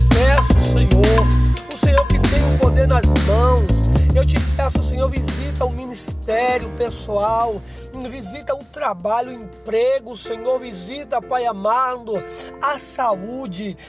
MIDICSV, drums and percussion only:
0, 0, Header, 1, 2, 480
1, 0, Start_track
1, 0, Tempo, 530973
1, 453, Time_signature, 4, 2, 24, 8
1, 11680, End_track
2, 0, Start_track
2, 0, Title_t, "Drums"
2, 101, Note_on_c, 9, 36, 106
2, 102, Note_on_c, 9, 38, 70
2, 102, Note_on_c, 9, 42, 37
2, 103, Note_on_c, 9, 69, 31
2, 191, Note_off_c, 9, 36, 0
2, 193, Note_off_c, 9, 38, 0
2, 193, Note_off_c, 9, 42, 0
2, 194, Note_off_c, 9, 69, 0
2, 213, Note_on_c, 9, 69, 80
2, 303, Note_off_c, 9, 69, 0
2, 342, Note_on_c, 9, 77, 69
2, 343, Note_on_c, 9, 69, 31
2, 432, Note_off_c, 9, 77, 0
2, 433, Note_off_c, 9, 69, 0
2, 453, Note_on_c, 9, 36, 123
2, 454, Note_on_c, 9, 42, 63
2, 455, Note_on_c, 9, 69, 43
2, 544, Note_off_c, 9, 36, 0
2, 544, Note_off_c, 9, 42, 0
2, 545, Note_off_c, 9, 69, 0
2, 583, Note_on_c, 9, 42, 41
2, 674, Note_off_c, 9, 42, 0
2, 696, Note_on_c, 9, 69, 74
2, 786, Note_off_c, 9, 69, 0
2, 823, Note_on_c, 9, 42, 28
2, 824, Note_on_c, 9, 69, 31
2, 913, Note_off_c, 9, 42, 0
2, 914, Note_off_c, 9, 69, 0
2, 937, Note_on_c, 9, 38, 69
2, 937, Note_on_c, 9, 42, 59
2, 938, Note_on_c, 9, 69, 45
2, 1027, Note_off_c, 9, 38, 0
2, 1027, Note_off_c, 9, 42, 0
2, 1028, Note_off_c, 9, 69, 0
2, 1064, Note_on_c, 9, 42, 37
2, 1064, Note_on_c, 9, 77, 62
2, 1066, Note_on_c, 9, 69, 28
2, 1155, Note_off_c, 9, 42, 0
2, 1155, Note_off_c, 9, 77, 0
2, 1156, Note_off_c, 9, 69, 0
2, 1179, Note_on_c, 9, 69, 74
2, 1270, Note_off_c, 9, 69, 0
2, 1306, Note_on_c, 9, 69, 30
2, 1397, Note_off_c, 9, 69, 0
2, 1418, Note_on_c, 9, 42, 55
2, 1419, Note_on_c, 9, 69, 40
2, 1508, Note_off_c, 9, 42, 0
2, 1510, Note_off_c, 9, 69, 0
2, 1545, Note_on_c, 9, 42, 38
2, 1546, Note_on_c, 9, 69, 30
2, 1635, Note_off_c, 9, 42, 0
2, 1636, Note_off_c, 9, 69, 0
2, 1654, Note_on_c, 9, 36, 95
2, 1657, Note_on_c, 9, 69, 77
2, 1744, Note_off_c, 9, 36, 0
2, 1748, Note_off_c, 9, 69, 0
2, 1785, Note_on_c, 9, 42, 26
2, 1785, Note_on_c, 9, 77, 73
2, 1787, Note_on_c, 9, 69, 34
2, 1876, Note_off_c, 9, 42, 0
2, 1876, Note_off_c, 9, 77, 0
2, 1877, Note_off_c, 9, 69, 0
2, 1899, Note_on_c, 9, 42, 63
2, 1900, Note_on_c, 9, 69, 44
2, 1989, Note_off_c, 9, 42, 0
2, 1991, Note_off_c, 9, 69, 0
2, 2021, Note_on_c, 9, 36, 55
2, 2027, Note_on_c, 9, 38, 72
2, 2027, Note_on_c, 9, 42, 39
2, 2028, Note_on_c, 9, 69, 30
2, 2111, Note_off_c, 9, 36, 0
2, 2117, Note_off_c, 9, 38, 0
2, 2117, Note_off_c, 9, 42, 0
2, 2119, Note_off_c, 9, 69, 0
2, 2139, Note_on_c, 9, 69, 83
2, 2230, Note_off_c, 9, 69, 0
2, 2265, Note_on_c, 9, 69, 31
2, 2356, Note_off_c, 9, 69, 0
2, 2373, Note_on_c, 9, 36, 108
2, 2380, Note_on_c, 9, 69, 40
2, 2464, Note_off_c, 9, 36, 0
2, 2470, Note_off_c, 9, 69, 0
2, 2619, Note_on_c, 9, 69, 71
2, 2709, Note_off_c, 9, 69, 0
2, 2749, Note_on_c, 9, 69, 31
2, 2839, Note_off_c, 9, 69, 0
2, 2855, Note_on_c, 9, 38, 71
2, 2857, Note_on_c, 9, 69, 40
2, 2946, Note_off_c, 9, 38, 0
2, 2947, Note_off_c, 9, 69, 0
2, 2986, Note_on_c, 9, 69, 25
2, 3077, Note_off_c, 9, 69, 0
2, 3098, Note_on_c, 9, 69, 62
2, 3188, Note_off_c, 9, 69, 0
2, 3225, Note_on_c, 9, 69, 27
2, 3315, Note_off_c, 9, 69, 0
2, 3338, Note_on_c, 9, 69, 35
2, 3429, Note_off_c, 9, 69, 0
2, 3466, Note_on_c, 9, 69, 30
2, 3557, Note_off_c, 9, 69, 0
2, 3575, Note_on_c, 9, 36, 96
2, 3576, Note_on_c, 9, 69, 74
2, 3665, Note_off_c, 9, 36, 0
2, 3666, Note_off_c, 9, 69, 0
2, 3702, Note_on_c, 9, 36, 52
2, 3705, Note_on_c, 9, 69, 30
2, 3793, Note_off_c, 9, 36, 0
2, 3795, Note_off_c, 9, 69, 0
2, 3815, Note_on_c, 9, 69, 40
2, 3906, Note_off_c, 9, 69, 0
2, 3943, Note_on_c, 9, 36, 93
2, 3945, Note_on_c, 9, 38, 63
2, 3946, Note_on_c, 9, 69, 28
2, 4033, Note_off_c, 9, 36, 0
2, 4035, Note_off_c, 9, 38, 0
2, 4036, Note_off_c, 9, 69, 0
2, 4057, Note_on_c, 9, 69, 73
2, 4148, Note_off_c, 9, 69, 0
2, 4187, Note_on_c, 9, 69, 27
2, 4277, Note_off_c, 9, 69, 0
2, 4295, Note_on_c, 9, 36, 105
2, 4298, Note_on_c, 9, 69, 40
2, 4386, Note_off_c, 9, 36, 0
2, 4389, Note_off_c, 9, 69, 0
2, 4537, Note_on_c, 9, 69, 66
2, 4627, Note_off_c, 9, 69, 0
2, 4665, Note_on_c, 9, 69, 28
2, 4755, Note_off_c, 9, 69, 0
2, 4775, Note_on_c, 9, 38, 63
2, 4776, Note_on_c, 9, 69, 41
2, 4865, Note_off_c, 9, 38, 0
2, 4867, Note_off_c, 9, 69, 0
2, 4906, Note_on_c, 9, 69, 26
2, 4996, Note_off_c, 9, 69, 0
2, 5018, Note_on_c, 9, 69, 66
2, 5108, Note_off_c, 9, 69, 0
2, 5145, Note_on_c, 9, 69, 26
2, 5236, Note_off_c, 9, 69, 0
2, 5256, Note_on_c, 9, 69, 38
2, 5346, Note_off_c, 9, 69, 0
2, 5384, Note_on_c, 9, 69, 26
2, 5474, Note_off_c, 9, 69, 0
2, 5495, Note_on_c, 9, 36, 91
2, 5496, Note_on_c, 9, 69, 65
2, 5586, Note_off_c, 9, 36, 0
2, 5587, Note_off_c, 9, 69, 0
2, 5625, Note_on_c, 9, 69, 31
2, 5715, Note_off_c, 9, 69, 0
2, 5736, Note_on_c, 9, 69, 41
2, 5827, Note_off_c, 9, 69, 0
2, 5862, Note_on_c, 9, 36, 50
2, 5863, Note_on_c, 9, 38, 63
2, 5864, Note_on_c, 9, 69, 27
2, 5952, Note_off_c, 9, 36, 0
2, 5953, Note_off_c, 9, 38, 0
2, 5954, Note_off_c, 9, 69, 0
2, 5974, Note_on_c, 9, 69, 73
2, 6064, Note_off_c, 9, 69, 0
2, 6104, Note_on_c, 9, 69, 29
2, 6194, Note_off_c, 9, 69, 0
2, 6213, Note_on_c, 9, 69, 36
2, 6214, Note_on_c, 9, 36, 101
2, 6303, Note_off_c, 9, 69, 0
2, 6305, Note_off_c, 9, 36, 0
2, 6451, Note_on_c, 9, 69, 65
2, 6541, Note_off_c, 9, 69, 0
2, 6583, Note_on_c, 9, 69, 29
2, 6674, Note_off_c, 9, 69, 0
2, 6692, Note_on_c, 9, 38, 67
2, 6693, Note_on_c, 9, 69, 38
2, 6782, Note_off_c, 9, 38, 0
2, 6783, Note_off_c, 9, 69, 0
2, 6818, Note_on_c, 9, 69, 25
2, 6909, Note_off_c, 9, 69, 0
2, 6933, Note_on_c, 9, 69, 64
2, 7023, Note_off_c, 9, 69, 0
2, 7061, Note_on_c, 9, 69, 27
2, 7151, Note_off_c, 9, 69, 0
2, 7170, Note_on_c, 9, 69, 32
2, 7260, Note_off_c, 9, 69, 0
2, 7299, Note_on_c, 9, 69, 26
2, 7389, Note_off_c, 9, 69, 0
2, 7412, Note_on_c, 9, 69, 66
2, 7414, Note_on_c, 9, 36, 84
2, 7503, Note_off_c, 9, 69, 0
2, 7505, Note_off_c, 9, 36, 0
2, 7541, Note_on_c, 9, 69, 28
2, 7542, Note_on_c, 9, 36, 51
2, 7631, Note_off_c, 9, 69, 0
2, 7632, Note_off_c, 9, 36, 0
2, 7656, Note_on_c, 9, 69, 38
2, 7746, Note_off_c, 9, 69, 0
2, 7780, Note_on_c, 9, 38, 64
2, 7781, Note_on_c, 9, 69, 27
2, 7782, Note_on_c, 9, 36, 88
2, 7871, Note_off_c, 9, 38, 0
2, 7872, Note_off_c, 9, 36, 0
2, 7872, Note_off_c, 9, 69, 0
2, 7893, Note_on_c, 9, 69, 72
2, 7984, Note_off_c, 9, 69, 0
2, 8022, Note_on_c, 9, 69, 27
2, 8113, Note_off_c, 9, 69, 0
2, 8134, Note_on_c, 9, 69, 37
2, 8135, Note_on_c, 9, 36, 98
2, 8224, Note_off_c, 9, 69, 0
2, 8226, Note_off_c, 9, 36, 0
2, 8261, Note_on_c, 9, 69, 26
2, 8352, Note_off_c, 9, 69, 0
2, 8374, Note_on_c, 9, 69, 66
2, 8465, Note_off_c, 9, 69, 0
2, 8501, Note_on_c, 9, 69, 30
2, 8592, Note_off_c, 9, 69, 0
2, 8612, Note_on_c, 9, 38, 71
2, 8614, Note_on_c, 9, 69, 37
2, 8703, Note_off_c, 9, 38, 0
2, 8704, Note_off_c, 9, 69, 0
2, 8743, Note_on_c, 9, 69, 25
2, 8834, Note_off_c, 9, 69, 0
2, 8854, Note_on_c, 9, 69, 62
2, 8945, Note_off_c, 9, 69, 0
2, 8985, Note_on_c, 9, 69, 27
2, 9076, Note_off_c, 9, 69, 0
2, 9098, Note_on_c, 9, 69, 32
2, 9189, Note_off_c, 9, 69, 0
2, 9223, Note_on_c, 9, 69, 27
2, 9314, Note_off_c, 9, 69, 0
2, 9335, Note_on_c, 9, 36, 90
2, 9335, Note_on_c, 9, 69, 65
2, 9426, Note_off_c, 9, 36, 0
2, 9426, Note_off_c, 9, 69, 0
2, 9463, Note_on_c, 9, 69, 30
2, 9553, Note_off_c, 9, 69, 0
2, 9576, Note_on_c, 9, 69, 37
2, 9666, Note_off_c, 9, 69, 0
2, 9703, Note_on_c, 9, 36, 49
2, 9703, Note_on_c, 9, 38, 65
2, 9705, Note_on_c, 9, 69, 23
2, 9793, Note_off_c, 9, 36, 0
2, 9794, Note_off_c, 9, 38, 0
2, 9795, Note_off_c, 9, 69, 0
2, 9816, Note_on_c, 9, 69, 70
2, 9907, Note_off_c, 9, 69, 0
2, 9944, Note_on_c, 9, 69, 28
2, 10035, Note_off_c, 9, 69, 0
2, 11680, End_track
0, 0, End_of_file